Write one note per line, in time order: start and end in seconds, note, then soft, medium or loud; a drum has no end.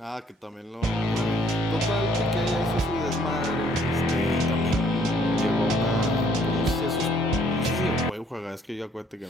0.83 1.77 A1 medium
0.83 8.10 E2 medium
0.83 2.45 A2 medium
0.83 8.10 C3 medium
0.83 kick medium
0.83 closed hi-hat medium
1.15 2.44 E3 medium
1.15 closed hi-hat medium
1.48 2.78 A3 medium
1.48 closed hi-hat soft
1.80 2.79 A1 medium
1.80 3.74 E4 medium
1.80 closed hi-hat medium
2.12 2.78 C4 soft
2.12 closed hi-hat soft
2.44 2.76 E3 soft
2.44 closed hi-hat medium
2.76 3.72 E1 medium
2.76 3.08 E3 medium
2.76 kick medium
2.76 closed hi-hat medium
3.09 4.39 E3 medium
3.09 closed hi-hat medium
3.42 4.72 G#3 medium
3.42 closed hi-hat soft
3.75 4.73 E1 medium
3.75 5.70 E4 medium
3.75 closed hi-hat medium
4.07 4.72 B3 medium
4.07 closed hi-hat soft
4.40 5.05 E3 medium
4.40 closed hi-hat medium
4.73 5.66 A1 medium
4.73 6.35 A2 medium
4.73 kick medium
4.73 closed hi-hat medium
5.05 6.35 E3 medium
5.05 closed hi-hat medium
5.38 6.68 A3 medium
5.38 closed hi-hat soft
5.70 6.68 A1 medium
5.70 7.66 E4 medium
5.70 closed hi-hat medium
6.03 6.68 C4 medium
6.03 closed hi-hat medium
6.35 6.68 E3 medium
6.35 closed hi-hat medium
6.67 7.61 E1 medium
6.67 7.00 E3 medium
6.67 kick medium
6.67 closed hi-hat medium
7.00 8.10 E3 medium
7.00 closed hi-hat medium
7.33 8.10 G#3 medium
7.33 kick medium
7.33 closed hi-hat medium
7.65 8.10 E1 medium
7.65 8.10 E4 medium
7.65 closed hi-hat medium
7.97 8.10 B3 medium
7.97 closed hi-hat medium